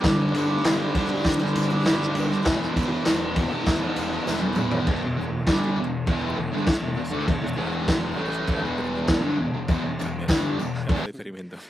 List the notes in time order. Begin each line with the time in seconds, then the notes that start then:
0.01 G1 G2 D3 G3, kick, snare, ride, tambourine
0.31 G1 G2 D3 G3, ride, tambourine
0.46 G3
0.50 D3
0.63 G1 G2 D3 G3, snare, ride, tambourine
0.94 G1 G2 D3 G3, kick, ride
1.09 D3 G3
1.24 G1, kick, snare, ride, tambourine
1.39 D3 G3
1.55 G1, ride, tambourine
1.69 D3 G3
1.84 G1 G2 D3 G3, snare, ride, tambourine
2.14 G1 G2 D3 G3, ride, tambourine
2.29 D3 G3
2.43 E1 E2 B2 E3, kick, snare, ride
2.74 E1 E2 B2 E3, kick, ride, tambourine
2.89 E3, tambourine
2.93 B2
3.04 E1 E2 B2 E3, snare, ride, tambourine
3.33 E2 B2, kick, ride, tambourine
3.38 E3
3.50 B2 E3, tambourine
3.66 E1, kick, snare, ride, tambourine
3.80 B2 E3, tambourine
3.96 E1, ride, tambourine
4.10 B2 E3
4.25 E1 E2 B2, snare, tambourine
4.29 E3
4.42 high tom
4.55 E2 B2, mid tom, tambourine
4.59 E3
4.71 B2 E3, floor tom, tambourine
4.87 E1 E2 B2, kick, crash
5.02 E1 E2 B2
5.17 E1 E2 B2
5.46 G1 G2 D3 G3, kick, snare, crash
5.76 E1 E2 B2
6.07 E1 E2 B2 E3, kick, crash
6.37 E1 E2 B2
6.52 G1 G2 D3
6.67 muted picked electric bass stroke, muted distorted electric guitar stroke, kick, snare, crash
6.81 E1 E2 B2
6.97 E1 E2 B2
7.11 D2 D3 A3
7.27 E1 E2 B2, kick, crash
7.42 E1 E2 B2
7.56 E1 E2 B2 E3
7.88 kick, snare, crash
8.16 A1 A2 E3 A3
8.47 kick, crash
8.62 E1 E2 B2 E3
9.07 kick, snare, crash
9.22 G1 G2 D3
9.39 E1 E2 B2
9.53 E1 E2 B2
9.68 E1 E2 B2, kick, tambourine, crash
9.84 E1 E2 B2
9.99 E1 E2 B2, tambourine
10.28 G1 G2 D3 G3, kick, snare, tambourine, crash
10.58 E1 E2 B2, tambourine
10.89 E1 E2 B2 E3, kick, crash